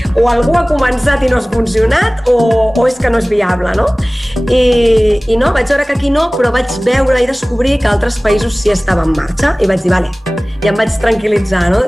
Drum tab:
HH |--o---o---o---o-|--o---o---o---o-|--o---o---o---o-|--o---o---o---o-|
SH |x--xxx-xxx--xx-x|x--xx--xxx--x--x|x--xx--xxx--x--x|x--xx--xxx--x--x|
SD |-r--r-------r---|----r-------r---|----r-------r---|----r-------r---|
BD |o---o---o---o---|o---o---o---o---|o---o---o---o---|o---o---o---o---|

HH |--o---o---o---o-|--o---o---o---o-|
SH |x--xx--xxx-xx--x|x--xx--xxx--x--x|
SD |----r-------r---|----r-------r---|
BD |o---o---o---o---|o---o---o---o---|